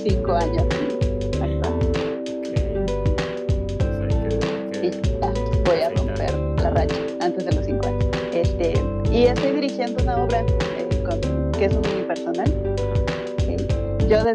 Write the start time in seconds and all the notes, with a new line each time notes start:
0.09 A1 B3 F#4 G4 A4 C#5, kick, closed hi-hat
0.27 G3 G4
0.39 B3 B4, closed hi-hat
0.58 B3 F#4 G4 A4 C#5, kick, closed hi-hat
0.71 snare, clap, closed hi-hat
0.90 closed hi-hat
1.01 G1, kick, closed hi-hat
1.21 closed hi-hat
1.32 D2 C4 E4 G4 C5 D5, closed hi-hat
1.63 E2 A3 C4 E4 G4 A4 D5, closed hi-hat
1.81 kick, closed hi-hat
1.93 C4 E4 D5, snare, clap, closed hi-hat
2.25 C4 E4 G4 D5, closed hi-hat
2.45 closed hi-hat
2.55 G1 B3 F#4 G4 D5, kick, closed hi-hat
2.75 G3 G4
2.88 B3 B4, closed hi-hat
3.04 B3 F#4 G4 D5, kick, closed hi-hat
3.18 snare, clap, closed hi-hat
3.37 closed hi-hat
3.49 F#1, kick, closed hi-hat
3.69 closed hi-hat
3.79 G1 G3 C4 E4 A4 C5 D5, kick, closed hi-hat
4.10 A1 G3 A3 C4 E4 A4 D5, kick, closed hi-hat
4.31 closed hi-hat
4.41 snare, clap, closed hi-hat
4.74 closed hi-hat
4.92 closed hi-hat
5.03 A1 B3 F#4 G4 A4 C#5, kick, closed hi-hat
5.22 G3 G4, closed hi-hat
5.35 B3 B4, closed hi-hat
5.53 B3 F#4 G4 A4 C#5, kick, closed hi-hat
5.66 snare, clap, closed hi-hat
5.85 closed hi-hat
5.96 G1, kick, closed hi-hat
6.16 closed hi-hat
6.27 D2 C4 E4 G4 C5, closed hi-hat
6.58 E2 A3 C4 E4 G4 A4 D5, kick, closed hi-hat
6.76 kick, closed hi-hat
6.88 C4 E4 G4 D5, snare, clap, closed hi-hat
7.08 closed hi-hat
7.20 C4 E4 G4 D5, closed hi-hat
7.40 closed hi-hat
7.50 G1 B3 F#4 G4 D5, kick, closed hi-hat
7.69 G3 G4
7.82 B3 B4, closed hi-hat
7.99 B3 F#4 G4 D5, kick, closed hi-hat
8.13 snare, clap, closed hi-hat
8.32 closed hi-hat
8.44 F#1, kick, closed hi-hat
8.64 closed hi-hat
8.74 G1 G3 C4 E4 A4 C5 D5, kick, closed hi-hat
9.05 A1 G3 A3 C4 E4 A4 D5, kick, closed hi-hat
9.25 closed hi-hat
9.36 snare, clap, closed hi-hat
9.69 closed hi-hat
9.87 closed hi-hat
9.98 A1 B3 F#4 G4 A4 C#5, kick, closed hi-hat
10.16 G3 G4
10.29 B3 B4, closed hi-hat
10.47 B3 F#4 G4 A4 C#5, kick, closed hi-hat
10.61 snare, clap, closed hi-hat
10.79 closed hi-hat
10.91 G1, kick, closed hi-hat
11.11 closed hi-hat
11.22 D2 C4 E4 G4 C5 D5, closed hi-hat
11.53 E2 A3 C4 E4 G4 A4 D5, closed hi-hat
11.71 kick, closed hi-hat
11.83 C4 E4 G4 D5, snare, clap, closed hi-hat
12.14 C4 E4 G4 D5, closed hi-hat
12.35 closed hi-hat
12.45 G1 B3 F#4 G4 D5, kick, closed hi-hat
12.64 G3 G4
12.77 B3 B4, closed hi-hat
12.94 B3 F#4 G4, kick, closed hi-hat
13.08 snare, clap, closed hi-hat
13.27 closed hi-hat
13.38 F#1, kick, closed hi-hat
13.58 closed hi-hat
13.69 G1 G3 C4 E4 A4 C5 D5, kick, closed hi-hat
14.00 A1 G3 A3 C4 E4 A4 D5, kick, closed hi-hat
14.20 closed hi-hat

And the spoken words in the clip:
cinco años sin actuar. Ok. Pues hay que... voy a romper la racha antes de los cinco años. Este, y estoy dirigiendo una obra eh, con, que es un unipersonal. Ajá. Eh, yo